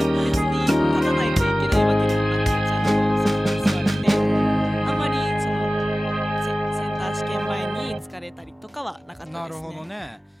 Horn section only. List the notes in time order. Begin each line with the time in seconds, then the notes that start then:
Already playing: C#4 G4
0.34 G#4
0.67 A#4
1.01 C5
1.38 A#4
1.74 C4 D#4 G#4
4.09 G#4